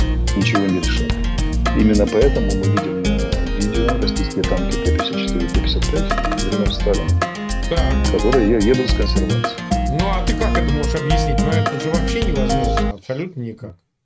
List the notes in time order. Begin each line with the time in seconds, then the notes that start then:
Already playing: D#3 F4 C5
0.00 A#1 D#3, shaker
0.21 A#3
0.27 F3, shaker
0.41 A#2 A#3, shaker
0.55 D#4, snare, shaker
0.69 F4
0.83 A#1 D#4, shaker
0.96 A#3 A#4, shaker
1.10 F1, kick, shaker
1.24 F3
1.38 D#3, kick, shaker
1.52 A#1, shaker
1.66 F3, snare, shaker
1.79 A#3
1.93 A#1 D#4, shaker
2.07 F4, shaker
2.21 G#1 C4, kick, shaker
2.35 A#3
2.49 C4, shaker
2.58 G#4
2.63 G#2 G#3, shaker
2.77 D#3, snare, shaker
3.05 G#1 G#3, shaker
3.18 A#3, shaker
3.32 D#1 C4, kick, shaker
3.46 D#4
3.60 C4, shaker
3.74 G#1 A#3, shaker
3.89 snare, shaker
4.02 G#3
4.16 G#1 D#3, shaker
4.30 shaker
4.44 D#1 F3, kick, shaker
4.57 G3
4.71 A#3, shaker
4.85 D#2 G3 D#4, shaker
4.99 A#3, snare, shaker
5.13 G3
5.27 D#1, shaker
5.40 F3 F4
5.48 shaker
5.54 A#1 D#3, kick, shaker
5.82 F3, kick, shaker
5.96 D#1 G3, shaker
6.10 A#3, snare, shaker
6.18 snare
6.24 D#4, snare
6.32 snare
6.38 D#1 A#3, shaker
6.52 G3, shaker
6.66 F1, kick, shaker
6.80 F3
6.94 D#3, shaker
7.07 F2 G#3, shaker
7.21 F3, snare, shaker
7.28 C5
7.35 G#3
7.49 F1 C4, shaker
7.63 D#4, shaker
7.76 C2 C4, kick, shaker
7.91 G#3
8.04 D#3, shaker
8.19 F1 G#4, shaker
8.32 C4, snare, shaker
8.60 F1 D#4, shaker
8.74 D#4, shaker
8.88 A#1 D#4, kick, shaker
9.02 A#3 F4
9.15 D#4 A#4 G#5, low conga, shaker
9.29 A#2 A#3, shaker
9.44 snare, shaker
9.58 F3
9.71 A#1 D#3 F5, low conga, shaker
9.86 shaker
9.99 F1 F3, kick, shaker
10.13 A#3
10.27 D#4, kick, shaker
10.41 A#1 F4, shaker
10.55 D#4 G#5, snare, shaker
10.68 A#3
10.82 A#1, shaker
10.96 F3, shaker
11.10 G#1 D#3 F5, kick, shaker
11.27 C4
11.38 G#3, low conga, shaker
11.52 G#2 A#3, shaker
11.66 C4, snare, shaker
11.80 D#4 G#4
11.93 G#1 C4 G#5, low conga, shaker
12.08 A#3, shaker
12.22 D#1, kick, shaker
12.35 G#3
12.49 D#3 F5, shaker
12.63 G#1, shaker
12.77 G#3, snare, shaker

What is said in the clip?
ничего не решат. Именно поэтому мы видим на видео российские танки Т-54 и Т-55 времен Сталина, так. которые едут с консервацией. Ну, а ты как это можешь объяснить? Ну, это же вообще невозможно, абсолютно никак.